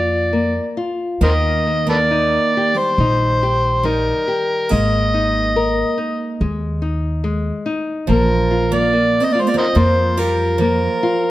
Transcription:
Already playing: F2 A#3 F4 D5
0.33 A#3
0.77 F4
1.21 D#2 D#3 A#3 A#4 C5 D#5
1.67 A#3
1.87 A#3 A4 B4 D5
2.11 D#4
2.57 G4
2.74 G3 C5
2.98 A#1 D#4
3.43 G4
3.83 G3 D#4 A#4
4.28 G4
4.69 G#1 G#3 A#3 D#5
5.14 D#4
5.56 A#4
5.98 D#4
6.41 D#2 G#3
6.82 D#4
7.24 G#3
7.66 D#4
8.07 A#1 F3 A#3
8.11 A#4
8.51 F4
8.72 A#3 D5
8.93 A#3
9.20 C4
9.25 D#5
9.30 A#3 D5
9.35 F4
9.39 G#3 C5
9.47 A#3 D5
9.54 C4 A#4 C5 D#5
9.75 F2 F3 A#3 C5
10.17 G3 F4 A#4
10.58 F3 A#3 A#4
11.03 F4

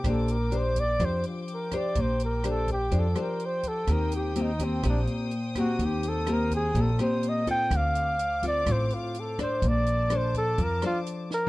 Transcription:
Already playing: G4 D6
0.04 A#1 A#3 D4 G4 C5 G5, kick, cross-stick, closed hi-hat
0.10 A4
0.28 A#4, closed hi-hat
0.51 D4 G4 C5, closed hi-hat
0.58 C5
0.76 D5, kick, closed hi-hat
0.99 F2 F3 D4 G4 C5, kick, cross-stick, closed hi-hat
1.05 C5
1.23 closed hi-hat
1.28 F4
1.48 closed hi-hat
1.54 A#4
1.71 D4 G4 C5, kick, cross-stick, closed hi-hat
1.77 D5
1.95 A#1 A#3, kick, closed hi-hat
2.01 C5
2.20 closed hi-hat
2.25 A#4
2.44 D4 G4 C5, cross-stick, closed hi-hat
2.50 A4
2.68 kick, closed hi-hat
2.73 G4
2.91 F2 F3 D4 G4 C5, kick, closed hi-hat
2.99 A4
3.15 D4 G4 C5, cross-stick, closed hi-hat
3.22 A#4
3.40 closed hi-hat
3.46 C5
3.63 kick, closed hi-hat
3.68 A4
3.87 D#2 D#3 A#3 C4 G4 D#6, kick, cross-stick, closed hi-hat
3.92 A#4
4.12 closed hi-hat
4.16 G4
4.36 A#3 C4 G4, closed hi-hat
4.42 D#4
4.59 A#3 C4 G4, kick, closed hi-hat
4.64 C4
4.83 A#1 A#2 A#3 C4 G4, kick, cross-stick, closed hi-hat
4.89 D4
5.07 closed hi-hat
5.31 closed hi-hat
5.55 A#3 C4 F#4 G4, kick, cross-stick, closed hi-hat
5.79 D#2 D#3, kick, closed hi-hat
5.85 G4
6.03 closed hi-hat
6.09 A4
6.27 A#3 C4 G4, cross-stick, closed hi-hat
6.33 A#4
6.51 kick, closed hi-hat
6.55 G#4
6.75 A#1 A#2 A#3 C4 G4, kick, closed hi-hat
6.81 A4
6.99 A#3 C4 G4 C5, cross-stick, closed hi-hat
7.23 closed hi-hat
7.29 D#5
7.47 C4 F4 A4, kick, closed hi-hat
7.51 G5
7.70 D2 D3 F5 D6, kick, cross-stick, closed hi-hat
7.76 F5
7.95 closed hi-hat
8.19 closed hi-hat
8.43 C4 F4 A4, kick, closed hi-hat
8.48 D5
8.66 A1 A2 C4 F4 A4, kick, cross-stick, closed hi-hat
8.72 C5
8.90 F4, closed hi-hat
9.14 closed hi-hat
9.20 A4
9.38 D4 A4 C5, kick, cross-stick, closed hi-hat
9.62 A#1 A#3 A5 D6, kick, closed hi-hat
9.68 D5
9.86 closed hi-hat
10.10 D4 A4 C5, cross-stick, closed hi-hat
10.17 C5
10.34 A4, kick, closed hi-hat
10.58 F2 F3, kick, closed hi-hat
10.63 A#4
10.82 D4 A4 C5, cross-stick, closed hi-hat
10.86 F4
11.06 closed hi-hat
11.31 A#4, snare

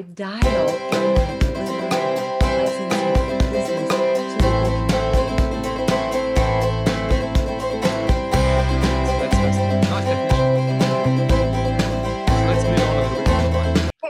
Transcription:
0.42 C3 E3 G3 C4 E4 C5, kick, closed hi-hat
0.67 G3 C4 E4 C5, closed hi-hat
0.92 C3 E3 G3 C4 E4 C5, cross-stick, closed hi-hat
1.15 G3 C4 E4 C5, kick, closed hi-hat
1.29 G3 C4 E4 C5
1.41 kick, closed hi-hat
1.54 G3 C4 E4 C5
1.66 G3 C4 E4 C5, closed hi-hat
1.78 G3 C4 E4 C5
1.91 C3 E3 G3 C4 E4 C5, cross-stick, closed hi-hat
2.16 G3 C4 E4, closed hi-hat
2.20 C5
2.41 C3 E3 G3 C4 E4 C5, kick, closed hi-hat
2.66 G3 C4 E4 C5, closed hi-hat
2.90 C3 E3 G3 C4 E4 C5, cross-stick, closed hi-hat
3.15 G3 C4 E4 C5, kick, closed hi-hat
3.28 G3 C4 E4 C5
3.40 kick, closed hi-hat
3.53 G3 C4 E4 C5
3.65 G3 C4 E4 C5, closed hi-hat
3.77 G3 C4 E4 C5
3.90 C3 E3 G3 C4 E4 C5, cross-stick, closed hi-hat
4.15 G3 C4 E4 C5, closed hi-hat
4.39 A1 A2 E3 A3 C4 E4 C5, kick, closed hi-hat
4.64 A3 C4 E4 C5, closed hi-hat
4.89 A2 E3 A3 C4 E4 C5, snare, closed hi-hat
5.13 A3 C4 E4 C5, kick, closed hi-hat
5.28 A3 C4 E4 C5
5.38 kick, closed hi-hat
5.51 A3 C4 E4 C5
5.63 A3 C4 E4 C5, closed hi-hat
5.76 A3 C4 E4 C5
5.88 A2 E3 A3 C4 E4 C5, snare, closed hi-hat
6.11 A3 C4 E4 C5, closed hi-hat
6.35 A1 A2 E3 A3 C4 E4 C5, kick, closed hi-hat
6.60 A3 C4 E4 C5, closed hi-hat
6.86 A2 E3 A3 C4 E4 C5, snare, closed hi-hat
7.09 A3 C4 E4 C5, kick, closed hi-hat
7.20 A3 C4 E4 C5
7.35 kick, closed hi-hat
7.46 A3 C4 E4 C5
7.59 A3 C4 E4 C5, closed hi-hat
7.70 A3 C4 E4 C5
7.82 A2 E3 A3 C4 E4 C5, snare, closed hi-hat
8.07 G3 C4 E4 C5, kick, closed hi-hat
8.31 C2 C3 E3 G3 C4 E4 C5, kick, crash
8.57 G3 C4 E4 C5
8.69 G3 C4 E4 C5
8.81 C3 E3 G3 C4 E4 C5, snare, open hi-hat
9.06 G3 C4 E4 C5
9.19 G3 C4 E4 C5
9.31 G2 C3 E3 G3 C4 E4 C5, kick, open hi-hat
9.42 G3 C4 E4 C5
9.55 G3 C4 E4 C5
9.69 G3 C4 E4 C5
9.82 snare, open hi-hat
9.93 G3 C4 E4 C5, snare
10.05 G3 C4 E4 C5
10.29 C3 E3 G3 C4 E4 C5, kick, open hi-hat
10.55 G3 C4 E4 C5
10.67 G3 C4 E4 C5
10.79 C3 E3 G3 C4 E4 C5, snare
11.04 C3 G3 C4 E4 C5
11.16 G3 C4 E4 C5
11.29 A1 C3 E3 G3 C4 E4 C5, kick, open hi-hat
11.41 G3 C4 E4 C5
11.53 G3 C4 E4 C5
11.65 G3 C4 E4 C5
11.78 snare, open hi-hat
11.90 G3 C4 E4 C5
12.03 G3 C4 E4 C5
12.27 A1 A2 E3 A3 C4 E4 C5, kick, open hi-hat
12.52 A3 C4 E4 C5
12.64 A3 C4 E4 C5
12.77 A2 E3 A3 C4 E4 C5, snare, open hi-hat
13.01 A3 C4 E4 C5
13.15 A3 C4 E4 C5
13.25 E2 A2 E3 A3 C4 E4 C5, kick, open hi-hat
13.38 A3 C4 E4 C5, snare
13.51 A3 C4 E4 C5
13.63 A3 C4 E4 C5
13.75 snare, open hi-hat
13.87 C5

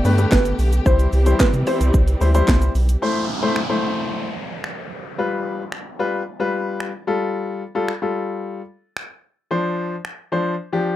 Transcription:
Already playing: D3 A3 B3 G4 D5
0.04 G2 A3 G4 B4, open hi-hat, shaker
0.18 A3 G4 B4, closed hi-hat, shaker
0.32 G1 B4, kick, snare, clap, shaker
0.45 closed hi-hat, shaker
0.59 B1, open hi-hat, shaker
0.73 closed hi-hat, shaker
0.85 C2 E3 G3 C4 E4 C5, kick, shaker
0.99 closed hi-hat, shaker
1.13 C2, open hi-hat, shaker
1.26 G3 E4 C5, closed hi-hat, shaker
1.40 C3 B4, kick, snare, clap, shaker
1.53 C3, closed hi-hat, shaker
1.67 G3 E4 C5, open hi-hat, shaker
1.81 C2, closed hi-hat, shaker
1.94 C2, kick, shaker
2.08 closed hi-hat, shaker
2.21 D2 G3 E4 C5, open hi-hat, shaker
2.34 G3 E4 C5, closed hi-hat, shaker
2.48 C2, kick, snare, clap, shaker
2.62 closed hi-hat, shaker
2.75 B1, open hi-hat, shaker
2.89 closed hi-hat, shaker
3.02 A3 E4 C5, downlifter
3.42 A3 E4 C5
3.56 finger snap
3.69 A3 E4 C5
4.64 finger snap
5.18 G3 F4 B4
5.72 finger snap
5.99 G3 F4 B4
6.40 G3 F4 B4
6.80 finger snap
7.07 G3 F4 A4
7.75 G3 F4 A4
7.88 finger snap
8.02 G3 F4 A4
8.97 finger snap
9.51 F3 D4 C5
10.05 finger snap
10.32 F3 D4 C5
10.72 F3 D4 G4

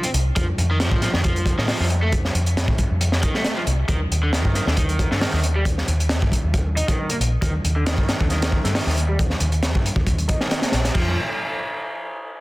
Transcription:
0.03 C4, closed hi-hat
0.14 C2, closed hi-hat
0.36 F2 F3, kick, closed hi-hat
0.58 F2, closed hi-hat
0.71 D#3
0.80 F3, snare, closed hi-hat
0.91 A2, kick
1.02 F3, snare, closed hi-hat
1.14 F2 D#3, snare
1.24 F3, kick, closed hi-hat
1.36 closed hi-hat
1.46 kick, closed hi-hat
1.58 A2 D#3, snare
1.68 F3, snare, open hi-hat
1.80 F2 F3, snare
1.90 closed hi-hat
2.02 A3
2.12 kick, closed hi-hat
2.25 snare
2.34 F2, closed hi-hat
2.46 closed hi-hat
2.57 snare, closed hi-hat
2.68 A2, kick
2.78 kick, closed hi-hat
2.91 F2
3.01 closed hi-hat
3.12 snare
3.23 D#3, kick, closed hi-hat
3.34 A3, snare
3.44 A3, snare, closed hi-hat
3.57 F3
3.67 C2, closed hi-hat
3.88 D#2 D#3, kick, closed hi-hat
4.11 D#2, closed hi-hat
4.23 D3
4.33 D#3, snare, closed hi-hat
4.45 G2, kick
4.55 D#3, snare, closed hi-hat
4.67 D#2 D3, snare
4.77 D#3, kick, closed hi-hat
4.89 closed hi-hat
4.99 kick, closed hi-hat
5.11 G2 D3, snare
5.21 D#3, snare, open hi-hat
5.33 D#2 D#3, snare
5.43 closed hi-hat
5.56 G3
5.65 kick, closed hi-hat
5.78 snare
5.88 D#2, closed hi-hat
6.00 closed hi-hat
6.09 snare, closed hi-hat
6.22 G2, kick
6.32 kick, closed hi-hat
6.44 D#2
6.54 kick, closed hi-hat
6.76 D#4, closed hi-hat
6.88 D#3, kick, closed hi-hat
7.10 A#3, closed hi-hat
7.20 A#1, closed hi-hat
7.42 D#2 D#3, kick, closed hi-hat
7.64 D#2, closed hi-hat
7.76 D3
7.86 D#3, snare, closed hi-hat
7.98 G2, kick
8.08 D#3, snare, closed hi-hat
8.20 D#2 D3, kick
8.30 D#3, snare, closed hi-hat
8.42 snare, closed hi-hat
8.52 kick
8.64 G2 D3, snare, closed hi-hat
8.75 D#3, snare, open hi-hat
8.86 D#2 D#3, snare
8.97 closed hi-hat
9.09 G3
9.19 kick, closed hi-hat
9.30 snare
9.40 D#2, closed hi-hat
9.52 closed hi-hat
9.63 snare, closed hi-hat
9.75 G2, kick
9.86 closed hi-hat
9.96 D#2, kick
10.07 kick, closed hi-hat
10.18 closed hi-hat
10.29 D#4, kick, closed hi-hat
10.41 D#3, snare
10.51 snare, closed hi-hat
10.62 A#3, snare, closed hi-hat
10.72 A#1, snare, closed hi-hat
10.85 snare, closed hi-hat
10.95 F2 F3, kick, crash

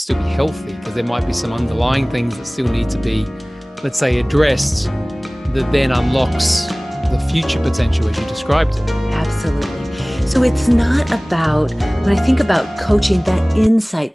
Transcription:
0.09 D#2 F#3 G#3 C#4, kick, closed hi-hat
0.14 F4
0.34 closed hi-hat
0.48 closed hi-hat
0.69 closed hi-hat
0.84 D#4 C5, cross-stick, closed hi-hat
1.07 F4 C#5, closed hi-hat
1.19 F2 F#4 D#5, kick, closed hi-hat
1.44 C#4 A#4, cross-stick, closed hi-hat
1.58 D#2, closed hi-hat
1.80 A#1, kick, closed hi-hat
1.92 G3 A#3 C#4, closed hi-hat
1.96 D#4
2.03 E4
2.18 closed hi-hat
2.31 cross-stick, closed hi-hat
2.54 closed hi-hat
2.64 G#1 F#3 A#3 C#4, kick, closed hi-hat
2.68 D#4
2.92 closed hi-hat
3.03 closed hi-hat
3.26 closed hi-hat
3.40 closed hi-hat
3.61 closed hi-hat
3.77 cross-stick, closed hi-hat
3.99 C4 G#4, closed hi-hat
4.11 C2 A#3 F#4, kick, closed hi-hat
4.33 kick, closed hi-hat
4.37 F#3 D#4, cross-stick
4.50 C#2, closed hi-hat
4.72 G#1, kick, closed hi-hat
4.85 F3 G#3 C4 D#4, closed hi-hat
5.10 closed hi-hat
5.23 cross-stick, closed hi-hat
5.45 kick, closed hi-hat
5.58 A#1 F3 G#3 C4, closed hi-hat
5.63 D#4
5.84 closed hi-hat
5.95 D#2 F3 F#3 G#3 C#4 G#4 F5 F#5, kick, closed hi-hat, crash, maracas
6.19 maracas
6.32 F4 F5, closed hi-hat
6.54 closed hi-hat, maracas
6.68 finger snap, snare, clap, closed hi-hat, maracas
6.91 C#2, maracas
7.04 C#2, kick, closed hi-hat
7.28 snare, closed hi-hat, maracas
7.41 D#2 C#3 E3 G3 A#3 C#4 E4 C#5, closed hi-hat, maracas
7.65 closed hi-hat, maracas
7.78 D#2, kick, closed hi-hat
8.02 snare, closed hi-hat, maracas
8.14 C4 C5, finger snap, snare, closed hi-hat, maracas
8.19 clap
8.36 closed hi-hat, maracas
8.51 G#1 C#3 F3 G#3 F4, kick, closed hi-hat
8.75 closed hi-hat, maracas
8.87 A#3 A#4, closed hi-hat, maracas
9.11 maracas
9.25 G#3 G#4, closed hi-hat
9.46 kick, closed hi-hat, maracas
9.61 F#3 A#3 C#4, finger snap, snare, clap, closed hi-hat, maracas
9.84 C2, maracas
9.98 C2, closed hi-hat
10.18 kick, closed hi-hat, maracas
10.24 snare
10.34 C#2 C3 D#3 F3 G#3 C4 D#4, closed hi-hat, maracas
10.58 closed hi-hat, maracas
10.71 D#2, kick, closed hi-hat
10.95 snare, closed hi-hat, maracas
11.07 finger snap, snare, closed hi-hat, maracas
11.11 clap
11.30 closed hi-hat, maracas
11.44 A#1, closed hi-hat
11.68 closed hi-hat, maracas
11.80 D#2 F3 F#3 G#3 C#4 D#4 G#4 F#5, kick, closed hi-hat, maracas
12.04 maracas
12.17 F4 F5, closed hi-hat
12.39 closed hi-hat, maracas
12.54 finger snap, snare, clap, closed hi-hat, maracas
12.76 C#2, maracas
12.89 C#2, kick, closed hi-hat
13.12 closed hi-hat, maracas
13.16 snare
13.27 D#2 C#3 E3 G3 A#3 C#4 E4 C#5, closed hi-hat, maracas
13.50 closed hi-hat, maracas
13.64 kick

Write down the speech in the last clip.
still be healthy because there might be some underlying things that still need to be, let's say, addressed that then unlocks the future potential as you described it. Absolutely. So it's not about, when I think about coaching, that insight,